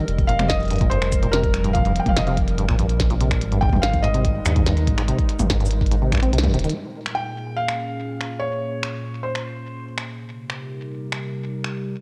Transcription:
0.00 6.75 G3 medium
0.00 4.75 C4 medium
0.00 7.90 A#4 loud
0.00 4.75 D#5 medium
0.08 2.00 F1 loud
0.08 3.41 F3 medium
0.08 closed hi-hat medium
0.18 kick loud
0.18 closed hi-hat soft
0.27 0.34 A#2 loud
0.27 0.50 F5 loud
0.27 closed hi-hat medium
0.39 0.49 C3 medium
0.39 finger snap medium
0.39 closed hi-hat medium
0.39 mid tom loud
0.48 0.92 D#5 loud
0.48 kick loud
0.48 snare loud
0.48 closed hi-hat medium
0.60 closed hi-hat soft
0.63 closed hi-hat soft
0.65 closed hi-hat soft
0.68 0.78 G2 medium
0.68 closed hi-hat soft
0.71 closed hi-hat medium
0.73 closed hi-hat soft
0.76 closed hi-hat soft
0.78 0.89 A#2 loud
0.78 kick loud
0.78 closed hi-hat soft
0.81 closed hi-hat medium
0.90 0.99 G2 medium
0.90 1.34 C5 loud
0.90 closed hi-hat medium
1.02 finger snap medium
1.12 kick loud
1.12 closed hi-hat medium
1.12 cabasa medium
1.23 1.27 A#2 loud
1.23 closed hi-hat soft
1.32 1.43 C3 medium
1.32 1.75 A#4 medium
1.32 snare loud
1.32 closed hi-hat medium
1.44 kick loud
1.44 closed hi-hat soft
1.54 finger snap medium
1.54 closed hi-hat medium
1.64 1.72 G2 medium
1.64 closed hi-hat medium
1.73 1.83 A#2 loud
1.73 1.98 F5 loud
1.73 kick loud
1.73 closed hi-hat medium
1.85 1.93 G2 medium
1.85 closed hi-hat soft
1.96 2.09 G5 medium
1.96 closed hi-hat medium
2.06 2.73 F1 loud
2.06 2.18 F5 medium
2.06 kick loud
2.06 closed hi-hat medium
2.06 mid tom loud
2.16 2.21 A#2 loud
2.16 2.28 D#5 medium
2.16 finger snap medium
2.16 snare loud
2.16 closed hi-hat medium
2.27 2.37 C3 medium
2.27 2.37 F5 medium
2.27 closed hi-hat soft
2.37 kick loud
2.37 closed hi-hat medium
2.48 closed hi-hat medium
2.58 2.66 G2 medium
2.58 closed hi-hat medium
2.69 2.76 A#2 loud
2.69 finger snap medium
2.69 kick loud
2.79 3.43 A#1 medium
2.79 2.87 G2 medium
2.79 closed hi-hat medium
2.89 closed hi-hat medium
3.00 kick loud
3.00 snare loud
3.00 closed hi-hat medium
3.10 3.15 A#2 loud
3.10 closed hi-hat soft
3.21 3.31 C3 medium
3.21 closed hi-hat medium
3.31 finger snap medium
3.31 kick loud
3.31 closed hi-hat medium
3.41 3.66 G#1 medium
3.41 6.75 G#3 medium
3.41 closed hi-hat medium
3.52 3.60 G2 medium
3.52 closed hi-hat soft
3.61 3.70 G#2 loud
3.61 7.55 D#4 medium
3.61 3.83 G5 loud
3.61 kick loud
3.69 4.39 G#1 loud
3.69 3.80 G2 medium
3.69 kick medium
3.69 mid tom loud
3.76 kick medium
3.82 4.04 F5 loud
3.82 finger snap medium
3.82 snare loud
3.82 closed hi-hat medium
3.94 kick loud
3.94 closed hi-hat soft
4.03 4.09 G#2 loud
4.03 6.28 D#5 loud
4.03 closed hi-hat medium
4.14 4.24 C3 medium
4.14 closed hi-hat medium
4.25 kick loud
4.25 closed hi-hat medium
4.46 4.89 D#2 medium
4.46 4.53 G2 medium
4.46 finger snap medium
4.46 closed hi-hat medium
4.46 cabasa medium
4.56 4.64 G#2 loud
4.56 kick loud
4.56 closed hi-hat medium
4.66 4.74 G2 medium
4.66 snare loud
4.66 closed hi-hat medium
4.77 closed hi-hat soft
4.87 5.12 G#1 medium
4.87 kick loud
4.87 closed hi-hat medium
4.98 5.02 G#2 loud
4.98 finger snap medium
4.98 closed hi-hat medium
5.08 5.18 C3 medium
5.08 closed hi-hat medium
5.19 kick loud
5.19 closed hi-hat soft
5.29 closed hi-hat medium
5.39 6.14 G#1 loud
5.39 5.47 G2 medium
5.39 closed hi-hat medium
5.39 mid tom loud
5.39 cabasa medium
5.50 5.57 G#2 loud
5.50 kick loud
5.50 snare loud
5.50 closed hi-hat medium
5.60 5.68 G2 medium
5.60 closed hi-hat soft
5.66 cabasa medium
5.71 closed hi-hat medium
5.81 kick loud
5.86 closed hi-hat medium
5.91 5.96 G#2 loud
5.91 closed hi-hat medium
6.02 6.12 C3 medium
6.12 6.35 A#1 medium
6.12 6.20 G2 loud
6.12 finger snap medium
6.12 kick loud
6.12 closed hi-hat medium
6.15 finger snap soft
6.17 finger snap soft
6.20 6.32 C4 loud
6.20 finger snap soft
6.20 closed hi-hat medium
6.33 6.46 C2 loud
6.33 6.38 C3 loud
6.33 closed hi-hat medium
6.38 snare loud
6.43 6.53 G2 medium
6.43 kick loud
6.43 closed hi-hat soft
6.43 mid tom medium
6.54 6.67 D#1 medium
6.54 6.59 C3 loud
6.54 closed hi-hat medium
6.59 closed hi-hat medium
6.64 6.74 D#3 medium
6.64 closed hi-hat medium
6.70 closed hi-hat medium
6.75 10.08 A#2 medium
6.90 10.08 G#4 medium
6.98 10.98 A#3 medium
7.06 finger snap medium
7.15 7.59 G5 loud
7.34 10.08 C#4 medium
7.57 8.43 F5 loud
7.68 finger snap medium
8.21 finger snap medium
8.40 9.26 C#5 medium
8.83 finger snap medium
9.23 9.82 C5 medium
9.35 finger snap medium
9.98 finger snap medium
10.08 12.01 C3 medium
10.31 12.01 G4 medium
10.40 12.01 G3 medium
10.40 12.01 D#4 medium
10.46 12.01 A#4 medium
10.46 finger snap soft
11.12 finger snap medium
11.64 finger snap soft

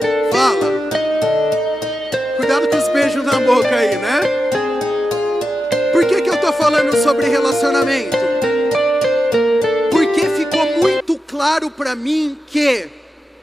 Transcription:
0.01 0.32 D4 medium
0.01 0.34 A4 medium
0.31 0.62 F4 medium
0.31 0.75 G4 medium
0.61 0.91 D4 medium
0.91 1.22 D#4 medium
0.91 2.17 D#5 loud
1.22 1.52 D3 medium
1.52 1.81 D#4 medium
1.82 2.12 D#4 medium
2.12 2.42 C4 medium
2.12 2.44 C5 medium
2.42 2.72 D4 medium
2.42 2.73 A#4 medium
2.72 3.02 F4 medium
2.72 3.14 D#5 medium
3.02 3.31 D4 medium
3.32 3.61 D4 medium
3.32 3.63 C5 loud
3.62 3.91 C4 medium
3.62 4.25 D5 medium
3.92 4.21 D4 medium
4.22 4.51 D4 medium
4.22 4.54 C5 medium
4.52 4.81 C4 medium
4.52 5.39 G#4 medium
4.81 5.11 D#4 medium
5.11 5.41 F4 medium
5.41 5.71 D4 medium
5.72 6.01 D4 loud
5.72 6.02 C5 loud
6.02 6.31 C4 medium
6.02 6.30 A#4 medium
6.31 6.60 D4 medium
6.31 6.79 D5 medium
6.61 6.92 D4 medium
6.78 6.93 C5 medium
6.92 7.22 A#3 medium
6.92 7.83 A#4 medium
7.22 7.52 D4 medium
7.52 7.82 F4 medium
7.82 8.11 D4 medium
8.12 8.41 D4 medium
8.12 8.44 C5 loud
8.42 8.71 C4 medium
8.42 8.74 A#4 medium
8.71 9.00 D4 medium
8.71 9.04 D5 medium
9.01 9.32 D4 medium
9.01 9.34 C5 loud
9.32 9.62 A#3 medium
9.32 9.64 A#4 loud
9.62 9.92 D4 medium
9.62 9.94 A4 medium
9.92 10.22 F4 medium
9.92 10.36 G4 medium
10.22 10.50 D4 medium
10.52 10.81 D4 medium
10.52 10.84 D5 loud
10.82 11.01 C4 medium
10.82 11.01 C5 loud

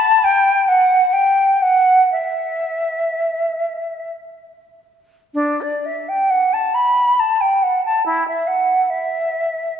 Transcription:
0.00 0.26 A5 loud
0.24 0.70 G5 loud
0.68 1.15 F#5 medium
1.13 1.63 G5 medium
1.62 2.12 F#5 medium
2.12 4.11 E5 medium
5.34 5.63 D4 medium
5.62 5.87 D5 medium
5.86 6.10 E5 medium
6.09 6.32 G5 medium
6.30 6.55 F#5 medium
6.53 6.76 A5 medium
6.74 7.21 B5 medium
7.20 7.42 A5 medium
7.41 7.64 G5 medium
7.63 7.84 F#5 medium
7.85 8.05 A5 medium
8.06 8.27 E4 medium
8.28 8.49 E5 medium
8.47 8.92 F#5 medium
8.90 9.79 E5 medium

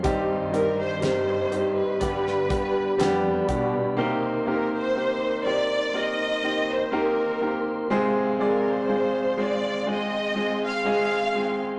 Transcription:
0.00 1.48 G2 medium
0.00 0.74 G2 medium
0.00 0.50 G3 medium
0.00 0.50 C4 medium
0.00 0.51 D#4 medium
0.00 1.97 C6 medium
0.04 1.03 G2 medium
0.04 1.03 D#3 medium
0.04 1.01 G3 medium
0.04 1.01 C4 medium
0.04 1.02 D#4 medium
0.04 0.51 G4 loud
0.04 1.99 G4 medium
0.04 1.04 G4 medium
0.04 1.99 D#5 medium
0.04 kick loud
0.04 closed hi-hat medium
0.52 0.99 G3 medium
0.52 1.00 C4 medium
0.52 1.00 D#4 medium
0.52 1.00 G4 medium
0.52 0.77 A#4 medium
0.52 closed hi-hat medium
0.78 1.97 G2 medium
0.78 1.00 C5 loud
1.01 1.49 G3 medium
1.01 2.01 G3 medium
1.01 1.49 C4 medium
1.01 2.01 C4 medium
1.01 1.49 D#4 medium
1.01 2.02 D#4 medium
1.01 2.02 G4 medium
1.01 1.49 A#4 medium
1.01 1.72 C5 medium
1.01 snare loud
1.01 closed hi-hat medium
1.51 1.98 G3 medium
1.51 1.98 C4 medium
1.51 1.99 D#4 medium
1.51 1.99 G4 medium
1.51 closed hi-hat medium
1.75 3.44 B4 medium
2.00 2.50 G2 medium
2.00 3.45 G2 medium
2.00 2.47 G2 medium
2.00 2.50 D3 medium
2.00 2.47 G3 medium
2.00 2.50 G3 medium
2.00 2.47 B3 medium
2.00 2.50 B3 medium
2.00 2.48 D4 medium
2.00 2.49 D4 medium
2.00 3.96 G4 medium
2.00 2.48 G4 medium
2.00 3.96 D5 medium
2.00 3.96 B5 medium
2.00 kick medium
2.00 closed hi-hat medium
2.27 snare soft
2.49 2.96 G2 medium
2.49 2.96 G3 medium
2.49 2.97 G3 soft
2.49 2.96 B3 medium
2.49 2.98 B3 soft
2.49 2.97 D4 medium
2.49 2.99 D4 soft
2.49 2.99 G4 soft
2.49 2.97 G4 medium
2.49 kick medium
2.49 closed hi-hat medium
2.98 3.45 F2 medium
2.98 3.46 G3 loud
2.98 3.48 G3 medium
2.98 3.46 B3 loud
2.98 3.48 B3 medium
2.98 3.46 D4 medium
2.98 3.48 D4 medium
2.98 3.47 G4 loud
2.98 3.46 G4 medium
2.98 snare loud
2.98 closed hi-hat medium
3.47 3.94 B2 medium
3.47 3.95 G3 medium
3.47 3.99 G3 soft
3.47 3.95 B3 medium
3.47 3.98 B3 medium
3.47 3.95 D4 medium
3.47 3.98 D4 medium
3.47 3.97 G4 medium
3.47 3.96 G4 medium
3.47 kick medium
3.47 closed hi-hat medium
3.97 5.41 C3 medium
3.97 4.44 A#3 loud
3.97 4.44 C4 medium
3.97 4.45 D#4 medium
3.97 7.88 D#4 medium
3.97 4.45 G4 medium
3.97 4.45 A#4 loud
3.97 7.88 A#4 medium
3.97 11.78 C6 medium
4.46 4.93 A#3 medium
4.46 4.94 C4 medium
4.46 4.94 D#4 medium
4.46 4.94 G4 medium
4.46 4.94 A#4 medium
4.46 4.71 A#4 medium
4.73 5.42 C5 loud
4.95 5.43 A#3 medium
4.95 5.43 C4 medium
4.95 5.43 D#4 medium
4.95 5.43 G4 medium
4.95 5.43 C5 medium
5.45 5.92 A#3 medium
5.45 5.92 C4 medium
5.45 5.93 D#4 medium
5.45 5.93 G4 medium
5.45 5.93 C5 medium
5.45 5.95 D5 loud
5.93 6.41 A#3 medium
5.93 6.41 C4 medium
5.93 6.41 D#4 medium
5.93 6.41 G4 medium
5.93 6.42 A#4 medium
5.93 6.70 D#5 loud
6.43 6.90 A#3 medium
6.43 6.90 C4 medium
6.43 6.90 D#4 medium
6.43 6.91 G4 medium
6.43 6.91 C5 medium
6.71 6.95 C5 medium
6.92 7.39 A#3 loud
6.92 7.39 C4 medium
6.92 7.40 D#4 medium
6.92 7.40 G4 loud
6.92 7.40 A#4 loud
6.92 7.68 A#4 medium
7.41 7.88 A#3 medium
7.41 7.88 C4 medium
7.41 7.89 D#4 medium
7.41 7.89 G4 medium
7.41 7.89 A#4 medium
7.90 9.35 C3 medium
7.90 8.38 G#3 loud
7.90 8.38 C4 loud
7.90 11.78 C4 medium
7.90 8.38 F4 loud
7.90 8.38 G#4 loud
7.90 11.78 G#4 medium
7.90 8.38 C5 loud
7.90 9.87 F5 medium
8.39 8.87 G#3 medium
8.39 8.87 C4 medium
8.39 8.87 F4 medium
8.39 8.87 G#4 medium
8.39 8.87 D5 loud
8.44 8.65 A#4 medium
8.68 9.41 C5 medium
8.89 9.36 G#3 medium
8.89 9.36 C4 medium
8.89 9.36 F4 medium
8.89 9.36 G#4 medium
8.89 9.36 C5 medium
9.37 9.85 G#3 medium
9.37 9.85 C4 medium
9.37 9.85 F4 medium
9.37 9.85 G#4 medium
9.37 9.85 C5 medium
9.37 9.89 D5 loud
9.86 10.34 G#3 medium
9.86 10.34 C4 medium
9.86 10.34 F4 medium
9.86 10.34 G#4 medium
9.86 10.34 C5 medium
9.86 11.78 G5 medium
9.90 10.59 D#5 loud
10.35 10.83 G#3 medium
10.35 10.83 C4 medium
10.35 10.83 F4 medium
10.35 10.84 G#4 medium
10.35 10.84 C5 medium
10.64 10.86 F5 loud
10.85 11.32 G#3 medium
10.85 11.33 C4 loud
10.85 11.33 F4 loud
10.85 11.33 G#4 loud
10.85 11.33 D#5 loud
10.85 11.57 F5 loud
11.35 11.78 G#3 medium
11.35 11.78 C4 medium
11.35 11.78 F4 medium
11.35 11.78 G#4 medium
11.35 11.78 C5 medium

